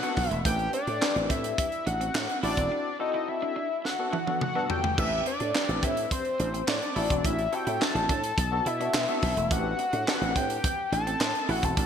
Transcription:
Already playing: analog synth lead F#5
0.02 tine electric piano B3 D4 F#4 A4, clean electric guitar B3, closed hi-hat
0.17 slap bass B1, muted clean electric guitar stroke, kick, open hi-hat
0.30 slap bass E1, clean electric guitar A3, analog synth lead E5, closed hi-hat
0.45 slap bass A1, clean electric guitar A3, tine electric piano C4 D4 G4 B4, analog synth lead G5, kick, closed hi-hat
0.59 closed hi-hat
0.73 analog synth lead D5, muted clean electric guitar stroke, closed hi-hat
0.87 slap bass A2, clean electric guitar D4, closed hi-hat
1.01 tine electric piano C4 D4 G4 B4, muted clean electric guitar stroke, snare, clap
1.16 slap bass A1, clean electric guitar C4, closed hi-hat
1.30 slap bass A2, clean electric guitar C4, analog synth lead E5, kick, closed hi-hat
1.44 closed hi-hat
1.58 analog synth lead E5, muted clean electric guitar stroke, kick, closed hi-hat
1.72 closed hi-hat
1.86 slap bass A1, clean electric guitar D4, analog synth lead F#5, closed hi-hat
2.01 clean electric guitar C4, closed hi-hat
2.15 slap bass A2, muted clean electric guitar stroke, snare, clap
2.29 closed hi-hat
2.43 slap bass A1, tine electric piano C4 E4 F#4 A4, clean electric guitar E4, analog synth lead D5, open hi-hat
2.57 slap bass E1, clean electric guitar C4, kick, closed hi-hat
2.72 clean electric guitar D4
2.99 tine electric piano C4 E4 F#4 A4, analog synth lead D#5, muted clean electric guitar stroke
3.14 clean electric guitar E4
3.28 analog synth lead E5, muted clean electric guitar stroke
3.42 clean electric guitar D4
3.56 clean electric guitar D4
3.85 analog synth lead F#5, muted clean electric guitar stroke, snare
3.99 tine electric piano B3 D4 F#4 A4
4.13 clean electric guitar E4, high tom
4.27 tine electric piano B3 D4 F#4 A4, clean electric guitar D4, high tom
4.41 analog synth lead F#5, mid tom
4.55 tine electric piano G2 B3 D4 F#4 A4, clean electric guitar B3
4.70 analog synth lead G5, muted clean electric guitar stroke, floor tom
4.84 clean electric guitar A3, floor tom
4.98 slap bass A1, clean electric guitar A3, tine electric piano C4 D4 G4 B4, analog synth lead E5, kick, crash
5.26 analog synth lead D5, muted clean electric guitar stroke, closed hi-hat
5.40 slap bass A2, clean electric guitar D4, closed hi-hat
5.54 tine electric piano C4 D4 G4 B4, muted clean electric guitar stroke, snare, clap
5.69 slap bass A1, clean electric guitar C4, closed hi-hat
5.83 slap bass A2, clean electric guitar C4, analog synth lead E5, kick, closed hi-hat
5.97 closed hi-hat
6.11 analog synth lead C5, muted clean electric guitar stroke, kick, closed hi-hat
6.25 closed hi-hat
6.40 slap bass A1, clean electric guitar D4, closed hi-hat
6.54 clean electric guitar C4, closed hi-hat
6.68 slap bass A2, analog synth lead D5, muted clean electric guitar stroke, snare, clap
6.82 closed hi-hat
6.96 slap bass A1, tine electric piano C4 E4 F#4 A4, clean electric guitar E4, open hi-hat
7.10 slap bass E1, clean electric guitar C4, kick, closed hi-hat
7.24 slap bass A1, clean electric guitar D4, analog synth lead E5, kick, closed hi-hat
7.39 closed hi-hat
7.52 tine electric piano C4 E4 F#4 A4, analog synth lead G5, muted clean electric guitar stroke, closed hi-hat
7.67 slap bass A2, clean electric guitar E4, closed hi-hat
7.81 analog synth lead A5, muted clean electric guitar stroke, snare, clap
7.95 slap bass A1, clean electric guitar D4, closed hi-hat
8.09 slap bass A2, clean electric guitar D4, kick, closed hi-hat
8.24 closed hi-hat
8.38 slap bass B1, muted clean electric guitar stroke, kick, closed hi-hat
8.51 tine electric piano B3 D4 F#4 A4
8.66 slap bass B2, clean electric guitar E4, analog synth lead E5, closed hi-hat
8.80 tine electric piano B3 D4 F#4 A4, clean electric guitar D4, closed hi-hat
8.94 slap bass B2, snare, clap
9.08 tine electric piano B3 D4 F#4 A4, clean electric guitar B3, closed hi-hat
9.22 slap bass B1, muted clean electric guitar stroke, kick, open hi-hat
9.37 slap bass E1, clean electric guitar A3, closed hi-hat
9.50 slap bass A1, clean electric guitar A3, tine electric piano C4 D4 G4 B4, analog synth lead F#5, kick, closed hi-hat
9.79 muted clean electric guitar stroke, closed hi-hat
9.93 slap bass A2, clean electric guitar D4, closed hi-hat
10.07 tine electric piano C4 D4 G4 A4, muted clean electric guitar stroke, snare, clap
10.14 tine electric piano B4
10.21 slap bass A1, clean electric guitar C4, closed hi-hat
10.36 slap bass A2, clean electric guitar C4, analog synth lead G5, kick, closed hi-hat
10.50 closed hi-hat
10.64 muted clean electric guitar stroke, kick, closed hi-hat
10.92 slap bass A1, clean electric guitar D4, analog synth lead A5, closed hi-hat
11.07 clean electric guitar C4, closed hi-hat
11.20 slap bass A2, muted clean electric guitar stroke, snare, clap
11.35 closed hi-hat
11.48 slap bass A1, tine electric piano C4 E4 F#4 A4, clean electric guitar E4, analog synth lead F#5, open hi-hat
11.63 slap bass E1, clean electric guitar C4, analog synth lead A5, kick, closed hi-hat
11.77 slap bass A1, clean electric guitar D4, kick, closed hi-hat

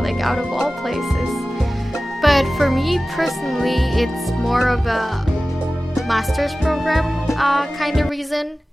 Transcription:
Already playing: fingered electric bass F#1, string section C3 G#3 A#3 F4, grand piano F3 A#3 C4 G#4, clean electric guitar C4 F4 A#4, violin section C5 C6, flute F5
0.11 cross-stick, closed hi-hat
0.25 muted clean electric guitar stroke, closed hi-hat
0.43 clean electric guitar C4 F4 C5, muted fingered electric bass stroke, closed hi-hat
0.59 glockenspiel F6, cross-stick, closed hi-hat
0.78 clean electric guitar C4 F4 A#4
0.91 grand piano F3 A#3 C4 G#4, violin section G#4 G#5, flute C6, muted fingered electric bass stroke, muted clean electric guitar stroke, closed hi-hat
1.10 fingered electric bass F1, muted clean electric guitar stroke, kick, closed hi-hat
1.24 grand piano F3 A#3 C4 G#4, closed hi-hat
1.44 muted clean electric guitar stroke, closed hi-hat
1.59 fingered electric bass G#1, clean electric guitar C4 F4 A#4, kick, closed hi-hat
1.78 muted clean electric guitar stroke, closed hi-hat
1.93 clean electric guitar C4 F4 A#4, flute A#5, cross-stick, closed hi-hat
2.11 closed hi-hat
2.25 fingered electric bass F1, string section D#3 G3 F4, grand piano F3 A#3 D#4 G4, violin section G4 G5, flute C6, muted clean electric guitar stroke, kick, open hi-hat
2.44 clean electric guitar D#4 G4 A#4, closed hi-hat
2.59 fingered electric bass F1, clean electric guitar D#4 G4 A#4, closed hi-hat
2.79 cross-stick
2.92 flute A#5, muted clean electric guitar stroke, closed hi-hat
3.10 clean electric guitar D#4 G4 C5, closed hi-hat
3.26 cross-stick, closed hi-hat
3.46 clean electric guitar D#4 G4 A#4
3.59 grand piano F3 A#3 D#4 G4, muted fingered electric bass stroke, closed hi-hat
3.77 fingered electric bass C2, muted clean electric guitar stroke, kick, closed hi-hat
3.92 grand piano F3 A#3 D#4 G4, kick, closed hi-hat
4.13 muted clean electric guitar stroke
4.26 fingered electric bass A#1, clean electric guitar D#4 G4 A#4, closed hi-hat
4.46 cross-stick, closed hi-hat
4.59 fingered electric bass G1, cross-stick, closed hi-hat
4.78 muted clean electric guitar stroke, kick
4.94 clean electric guitar D#4 G4 C5, open hi-hat
5.12 fingered electric bass G1, muted clean electric guitar stroke, closed hi-hat
5.27 fingered electric bass F1, grand piano F3 C4 D#4 G#4, violin section D#4 D#5, kick, crash
5.36 grand piano A4
5.48 snare
5.61 clean electric guitar C4 D#4 A4, closed hi-hat
5.95 flute G5, glockenspiel A6, snare, closed hi-hat
6.13 muted clean electric guitar stroke
6.28 clean electric guitar C4 D#4 A4, kick, closed hi-hat
6.47 muted clean electric guitar stroke
6.60 grand piano F3 C4 D#4 A4, flute A5, muted clean electric guitar stroke, kick, closed hi-hat
6.80 muted fingered electric bass stroke, muted clean electric guitar stroke
6.94 fingered electric bass A1, clean electric guitar C4 D#4 C5, kick, closed hi-hat
7.14 clean electric guitar C4 D#4 C5
7.27 flute A5, snare, closed hi-hat
7.47 clean electric guitar C4 D#4 A4
7.55 flute E5
7.61 flute F5, muted clean electric guitar stroke, open hi-hat
7.81 muted clean electric guitar stroke
7.93 fingered electric bass F1, grand piano F3 C4 D#4 A4, glockenspiel G6, kick, closed hi-hat

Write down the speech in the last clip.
Like out of all places. But for me personally, it's more of a master's program uh, kind of reason.